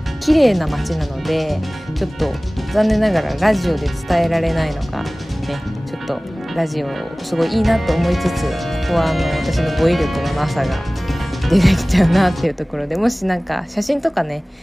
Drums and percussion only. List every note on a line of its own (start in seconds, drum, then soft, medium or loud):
0.06 kick medium
0.06 closed hi-hat medium
0.06 claves medium
0.06 shekere medium
0.30 kick medium
0.30 snare medium
0.30 closed hi-hat soft
0.30 shekere medium
0.42 snare soft
0.42 high conga medium
0.42 claves medium
0.42 shekere soft
0.54 closed hi-hat medium
0.54 high conga medium
0.54 shekere medium
0.67 kick medium
0.67 snare medium
0.67 closed hi-hat soft
0.77 kick medium
0.77 snare soft
0.77 open hi-hat medium
0.77 high conga medium
0.77 claves medium
0.77 shekere soft
0.91 closed hi-hat soft
0.91 shekere medium
1.01 kick medium
1.01 closed hi-hat medium
1.01 shekere medium
1.25 snare medium
1.25 closed hi-hat soft
1.25 high conga loud
1.25 claves medium
1.25 shekere medium
1.39 closed hi-hat soft
1.39 shekere medium
1.49 closed hi-hat medium
1.49 high conga medium
1.49 shekere medium
1.63 snare medium
1.63 claves medium
1.73 closed hi-hat soft
1.73 high conga medium
1.73 shekere soft
1.86 shekere soft
1.96 kick medium
1.96 snare soft
1.96 closed hi-hat medium
1.96 claves medium
1.96 shekere medium
2.09 closed hi-hat soft
2.19 kick medium
2.19 snare medium
2.19 closed hi-hat soft
2.19 shekere medium
2.33 closed hi-hat soft
2.33 high conga medium
2.33 claves medium
2.33 shekere soft
2.43 kick medium
2.43 closed hi-hat medium
2.43 shekere medium
2.57 kick medium
2.57 snare medium
2.57 closed hi-hat soft
2.57 high conga medium
2.67 kick medium
2.67 open hi-hat medium
2.67 high conga medium
2.67 claves medium
2.67 shekere soft
2.80 closed hi-hat soft
2.80 shekere medium
2.90 kick medium
2.90 closed hi-hat medium
2.90 shekere medium
3.04 snare soft
3.04 closed hi-hat soft
3.13 snare medium
3.13 closed hi-hat soft
3.13 high conga loud
3.13 claves medium
3.13 shekere medium
3.29 shekere medium
3.38 closed hi-hat medium
3.38 high conga medium
3.38 shekere medium
3.53 snare medium
3.53 claves medium
3.62 snare soft
3.62 closed hi-hat soft
3.62 high conga medium
3.62 shekere soft
3.76 snare soft
3.76 shekere soft
3.86 kick medium
3.86 closed hi-hat medium
3.86 claves medium
3.86 shekere medium
4.10 kick medium
4.10 snare medium
4.10 closed hi-hat soft
4.10 shekere medium
4.23 high conga medium
4.23 claves medium
4.23 shekere soft
4.34 closed hi-hat medium
4.34 shekere medium
4.47 kick medium
4.47 snare medium
4.47 closed hi-hat soft
4.57 kick medium
4.57 open hi-hat medium
4.57 high conga medium
4.57 claves medium
4.57 shekere soft
4.71 closed hi-hat soft
4.71 shekere medium
4.81 kick medium
4.81 closed hi-hat medium
4.81 high conga medium
4.81 shekere medium
5.05 snare medium
5.05 closed hi-hat soft
5.05 high conga medium
5.05 claves medium
5.05 shekere medium
5.19 snare soft
5.19 closed hi-hat soft
5.19 shekere medium
5.29 snare soft
5.29 closed hi-hat medium
5.29 high conga medium
5.29 shekere medium
5.43 snare medium
5.43 claves medium
5.53 closed hi-hat soft
5.53 shekere soft
5.66 shekere soft
7.18 snare soft
7.41 snare medium
7.54 floor tom medium
7.65 kick loud
7.65 closed hi-hat medium
7.65 low conga medium
7.65 claves medium
7.65 shekere medium
7.88 kick medium
7.88 snare soft
7.88 closed hi-hat medium
7.88 high conga medium
7.88 shekere medium
8.02 snare soft
8.02 claves medium
8.02 shekere soft
8.12 kick medium
8.12 closed hi-hat medium
8.12 shekere medium
8.25 closed hi-hat soft
8.25 high conga loud
8.36 open hi-hat medium
8.36 high conga medium
8.36 low conga medium
8.36 claves medium
8.36 shekere medium
8.50 shekere soft
8.59 closed hi-hat medium
8.59 shekere medium
8.72 closed hi-hat soft
8.83 kick medium
8.83 snare soft
8.83 closed hi-hat medium
8.83 claves medium
8.83 shekere loud
8.96 closed hi-hat soft
8.96 shekere soft
9.06 closed hi-hat medium
9.06 shekere loud
9.19 kick medium
9.19 snare medium
9.19 closed hi-hat soft
9.19 high conga medium
9.19 claves medium
9.30 open hi-hat medium
9.30 shekere soft
9.43 snare medium
9.43 closed hi-hat soft
9.43 shekere medium
9.53 kick loud
9.53 closed hi-hat medium
9.53 low conga medium
9.53 claves medium
9.53 shekere medium
9.67 snare soft
9.67 closed hi-hat soft
9.77 kick medium
9.77 snare soft
9.77 closed hi-hat medium
9.77 high conga loud
9.77 shekere medium
9.90 closed hi-hat soft
9.90 high conga medium
9.90 claves medium
9.90 shekere soft
10.01 kick medium
10.01 closed hi-hat medium
10.01 shekere medium
10.14 closed hi-hat soft
10.14 high conga loud
10.24 open hi-hat medium
10.24 high conga medium
10.24 low conga medium
10.24 claves medium
10.24 shekere medium
10.38 closed hi-hat soft
10.38 low conga medium
10.38 shekere soft
10.48 closed hi-hat medium
10.48 shekere medium
10.63 snare soft
10.63 high conga medium
10.72 kick medium
10.72 closed hi-hat soft
10.72 claves medium
10.72 shekere medium
10.85 closed hi-hat soft
10.85 shekere soft
10.96 closed hi-hat medium
10.96 shekere loud
11.08 kick medium
11.08 snare medium
11.08 high conga medium
11.08 claves medium
11.19 open hi-hat medium
11.19 shekere soft
11.32 snare medium
11.32 closed hi-hat soft
11.32 shekere medium
11.41 kick loud
11.41 closed hi-hat medium
11.41 low conga medium
11.41 claves medium
11.41 shekere medium
11.66 kick medium
11.66 snare soft
11.66 closed hi-hat medium
11.66 high conga loud
11.66 shekere loud
11.79 snare soft
11.79 claves medium
11.79 shekere soft
11.89 kick medium
11.89 closed hi-hat medium
11.89 shekere medium
12.02 closed hi-hat soft
12.02 high conga loud
12.12 open hi-hat medium
12.12 high conga medium
12.12 low conga medium
12.12 claves medium
12.12 shekere medium
12.27 shekere soft
12.36 closed hi-hat medium
12.36 shekere medium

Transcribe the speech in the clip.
綺麗な街なのでちょっと残念ながらラジオで伝えられないのがねちょっとラジオすごいいいなと思いつつここはあの私の語彙力のなさが出てきちゃうなっていうところでもしなんか写真とかね